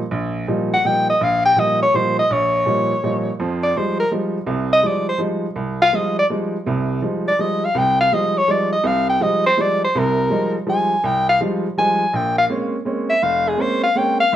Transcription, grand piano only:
0.11 0.43 A#1 medium
0.48 0.73 A#2 medium
0.48 0.73 F3 medium
0.48 0.73 G3 medium
0.48 0.73 D#4 medium
0.85 1.10 A#2 medium
0.85 1.10 F3 soft
0.85 1.10 G3 soft
0.85 1.10 D#4 medium
1.21 1.52 A#1 medium
1.56 1.82 A#2 medium
1.56 1.82 F3 medium
1.56 1.82 G3 medium
1.56 1.82 D#4 medium
1.94 2.19 A#2 medium
1.94 2.19 F3 medium
1.94 2.19 G3 medium
1.94 2.19 D#4 medium
2.30 2.62 A#1 medium
2.66 2.91 A#2 medium
2.66 2.91 F3 medium
2.66 2.92 G3 medium
2.66 2.92 D#4 medium
3.04 3.28 A#2 medium
3.04 3.28 F3 medium
3.04 3.28 G3 medium
3.04 3.29 D#4 medium
3.40 3.71 F2 medium
3.40 3.71 F3 medium
3.76 4.01 F3 medium
3.76 4.01 G3 medium
3.76 4.01 G#3 soft
3.76 4.02 D#4 medium
4.11 4.37 F3 medium
4.11 4.37 G3 medium
4.11 4.37 G#3 soft
4.11 4.37 D#4 medium
4.47 4.79 C2 medium
4.47 4.79 C3 medium
4.83 5.09 F3 medium
4.83 5.09 G3 medium
4.83 5.09 G#3 medium
4.83 5.09 D#4 medium
5.18 5.45 F3 medium
5.18 5.45 G3 medium
5.18 5.45 G#3 soft
5.18 5.45 D#4 medium
5.56 5.88 C2 medium
5.93 6.18 F3 medium
5.93 6.18 G3 medium
5.93 6.19 G#3 medium
5.93 6.19 D#4 medium
6.30 6.55 F3 medium
6.30 6.55 G3 medium
6.30 6.56 G#3 medium
6.30 6.56 D#4 medium
6.66 6.98 C2 medium
6.66 6.98 C3 medium
7.02 7.28 F3 medium
7.02 7.28 G3 soft
7.02 7.28 G#3 medium
7.02 7.28 D#4 medium
7.39 7.64 F3 medium
7.39 7.64 G3 medium
7.39 7.65 G#3 medium
7.39 7.65 D#4 medium
7.75 8.07 C2 medium
7.75 8.07 C3 medium
8.12 8.37 F3 medium
8.12 8.37 G3 medium
8.12 8.37 G#3 medium
8.12 8.37 D#4 medium
8.48 8.73 F3 medium
8.48 8.74 G3 medium
8.48 8.73 G#3 medium
8.48 8.74 D#4 medium
8.84 9.16 C2 medium
8.84 9.16 C3 medium
9.20 9.46 F3 medium
9.20 9.46 G3 medium
9.20 9.46 G#3 medium
9.20 9.47 D#4 medium
9.57 9.83 F3 medium
9.57 9.83 G3 medium
9.57 9.83 G#3 medium
9.57 9.83 D#4 medium
9.95 10.26 C2 medium
9.95 10.26 C3 medium
10.30 10.56 F3 medium
10.30 10.56 G3 medium
10.30 10.56 G#3 medium
10.30 10.56 D#4 medium
10.67 10.92 F3 medium
10.67 10.92 G3 medium
10.67 10.92 G#3 soft
10.67 10.92 D#4 medium
11.04 11.35 C2 medium
11.41 11.65 F3 medium
11.41 11.66 G3 medium
11.41 11.66 G#3 medium
11.41 11.66 D#4 medium
11.78 12.02 F3 medium
11.78 12.02 G3 medium
11.78 12.02 G#3 medium
11.78 12.02 D#4 medium
12.13 12.45 A#1 medium
12.13 12.45 A#2 medium
12.50 12.75 G#3 medium
12.50 12.75 A#3 medium
12.50 12.75 C4 medium
12.50 12.75 C#4 medium
12.85 13.11 G#3 medium
12.85 13.11 A#3 medium
12.85 13.11 C4 soft
12.85 13.11 C#4 medium
13.23 13.54 F1 medium
13.58 13.83 G#3 medium
13.58 13.83 A#3 medium
13.58 13.84 C4 medium
13.58 13.84 C#4 medium
13.95 14.20 G#3 medium
13.95 14.21 A#3 medium
13.95 14.21 C4 medium
13.95 14.21 C#4 medium

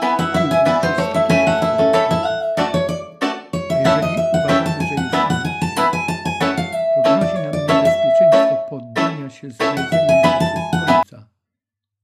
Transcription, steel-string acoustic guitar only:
0.00 0.16 G#5 medium
0.19 0.34 F#5 loud
0.34 0.51 E5 medium
0.51 0.60 G#5 loud
0.66 0.83 D5 medium
0.83 0.98 C5 loud
0.98 1.14 C#5 medium
1.14 1.29 E5 medium
1.29 1.46 G#5 loud
1.47 1.61 F#5 loud
1.62 1.78 E5 medium
1.78 1.93 A4 medium
1.93 2.10 C#5 medium
2.11 2.25 E5 loud
2.25 2.42 F#5 loud
2.42 2.57 E5 medium
2.57 2.73 D5 medium
2.74 2.88 C#5 loud
2.89 2.99 D5 medium
3.53 3.70 C#5 medium
3.70 3.85 E5 loud
3.85 4.01 F#5 medium
4.02 4.17 D#5 loud
4.17 4.33 E5 medium
4.34 4.48 F#5 loud
4.49 4.65 G5 medium
4.66 4.80 A5 loud
4.80 4.97 G#5 loud
4.97 5.12 F#5 loud
5.12 5.29 D5 medium
5.30 5.44 F#5 loud
5.45 5.61 G#5 loud
5.61 5.76 A5 loud
5.76 5.92 B5 loud
5.93 6.08 G#5 medium
6.08 6.25 A5 loud
6.25 6.40 G#5 medium
6.41 6.57 F#5 medium
6.57 6.72 F5 loud
6.72 7.21 E5 medium
7.21 7.36 D5 medium
7.36 7.53 C#5 medium
7.53 7.68 D5 medium
7.69 7.84 E5 medium
7.85 8.60 E5 loud
9.77 9.91 F#5 loud
9.92 10.08 E5 loud
10.09 10.23 G#5 loud
10.24 10.40 B5 loud
10.40 10.55 A5 loud
10.56 10.72 G#5 loud
10.73 10.87 F#5 loud
10.88 11.03 E5 medium

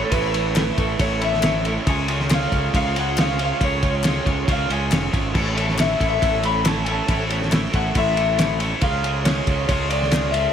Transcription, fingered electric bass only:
0.11 0.70 A1 loud
0.78 0.97 A1 loud
0.99 1.77 A1 medium
1.87 2.45 C#2 loud
2.52 2.71 C#2 loud
2.73 3.51 C#2 loud
3.61 4.19 C#2 loud
4.26 4.45 C#2 loud
4.48 4.67 C#2 medium
4.70 4.89 C#2 medium
4.91 5.11 F1 medium
5.13 5.33 G#1 medium
5.35 5.93 A1 loud
6.01 6.20 A1 loud
6.22 7.00 A1 loud
7.08 7.67 A1 medium
7.74 7.93 A1 medium
7.95 8.73 A1 loud
8.82 9.40 C#2 loud
9.47 9.66 C#2 loud
9.69 10.46 C#2 loud

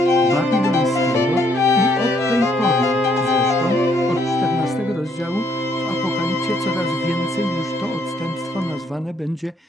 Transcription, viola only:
0.00 0.33 F4 soft
0.32 0.75 D4 soft
0.73 1.17 E4 soft
1.15 1.56 F4 soft
1.57 2.43 G4 soft
2.41 3.71 G#4 soft
3.72 4.17 F4 soft
4.16 4.62 E4 soft
4.62 4.70 D4 soft
5.11 8.69 E4 soft

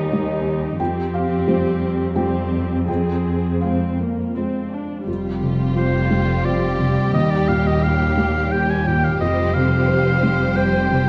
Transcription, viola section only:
0.00 0.80 D#4 soft
0.00 0.76 G4 soft
0.80 2.12 C4 soft
0.80 2.12 G4 medium
2.15 2.86 C4 soft
2.15 2.86 G4 soft
2.88 3.60 C4 soft
2.88 3.61 G#4 soft
3.61 3.96 C4 soft
3.99 4.35 A#3 soft
4.35 4.72 C4 soft
4.72 5.07 D4 soft
5.08 9.17 G3 soft
9.20 11.08 G3 soft

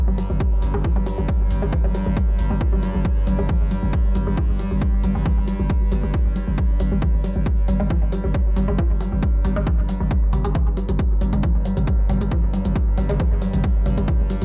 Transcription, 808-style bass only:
0.08 0.18 G1 medium
0.30 0.40 G1 medium
0.62 0.73 G1 loud
0.74 0.84 G1 medium
0.96 1.06 G1 medium
1.18 1.28 G1 medium
1.51 1.62 G1 loud
1.62 1.72 G1 medium
1.84 1.95 G1 medium
2.06 2.17 G1 medium
2.39 2.50 G1 loud
2.51 2.61 G1 medium
2.73 2.83 G1 medium
2.95 3.05 G1 medium
3.27 3.38 G1 loud
3.39 3.49 G1 medium
3.61 3.71 G1 medium
3.83 3.93 G1 medium
4.15 4.26 G1 loud
4.27 4.37 G1 medium
4.49 4.59 G1 medium
4.71 4.81 G1 medium
5.04 5.15 G1 medium
5.15 5.25 G1 medium
5.37 5.47 G1 medium
5.59 5.70 G1 medium
5.92 6.03 G1 loud
6.03 6.14 G1 medium
6.25 6.36 G1 medium
6.47 6.58 G1 medium
6.80 6.91 G1 loud
6.92 7.02 G1 medium
7.14 7.24 G1 medium
7.36 7.46 G1 medium
7.68 7.79 G1 loud
7.80 7.90 G1 medium
8.02 8.12 G1 medium
8.24 8.34 G1 medium
8.56 8.67 G1 medium
8.68 8.78 G1 medium
8.90 9.00 G1 medium
9.12 9.22 G1 medium
9.45 9.56 G1 loud
9.56 9.67 G1 medium
9.78 9.89 G1 medium
10.00 10.11 G1 medium
10.33 10.44 G1 loud
10.45 10.55 G1 medium
10.67 10.77 G1 medium
10.89 10.99 G1 medium
11.21 11.32 G1 loud
11.33 11.43 G1 medium
11.55 11.65 G1 medium
11.77 11.87 G1 medium
12.09 12.20 G1 loud
12.21 12.31 G1 medium
12.43 12.53 G1 medium
12.65 12.75 G1 medium
12.98 13.09 G1 loud
13.09 13.20 G1 medium
13.31 13.42 G1 medium
13.54 13.64 G1 medium
13.86 13.97 G1 loud
13.98 14.08 G1 medium
14.20 14.30 G1 medium

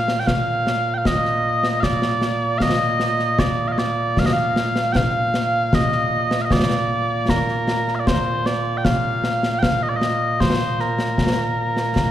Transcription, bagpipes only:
0.00 12.11 A#2 medium
0.00 12.11 A#3 medium
0.00 0.20 F5 loud
0.20 0.27 G5 medium
0.27 0.94 F5 loud
0.94 1.06 F5 medium
0.94 0.98 G5 medium
1.06 1.80 D#5 loud
1.80 2.58 D5 loud
1.80 1.83 F5 loud
2.58 3.39 D#5 loud
2.58 2.62 F5 loud
3.39 3.68 D5 loud
3.68 3.79 D#5 medium
3.68 3.72 F5 medium
3.79 4.19 D5 loud
4.19 4.26 F5 loud
4.26 4.33 D#5 medium
4.33 4.93 F5 loud
4.93 4.97 G5 loud
4.97 5.74 F5 loud
5.74 6.41 D#5 loud
6.41 6.52 D#5 medium
6.41 6.45 F5 medium
6.52 7.30 D5 loud
7.30 7.95 A#4 medium
7.95 8.00 F5 medium
8.00 8.07 D5 medium
8.07 8.46 C5 medium
8.46 8.77 D5 medium
8.78 8.85 G5 medium
8.85 9.59 F5 loud
9.59 9.63 G5 loud
9.63 9.83 F5 loud
9.83 9.89 D#5 loud
9.89 9.97 D5 medium
9.97 10.40 D#5 medium
10.40 10.81 C5 medium
10.81 12.11 A#4 medium

